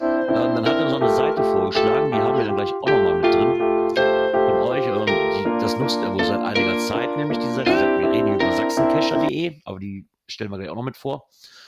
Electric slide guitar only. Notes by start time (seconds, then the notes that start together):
Already playing: C5
0.66 A#4
1.76 A4
2.88 G4
3.24 F4
3.97 C5
5.07 A#4
6.19 A4
6.55 A#4
7.67 G4
8.40 A#4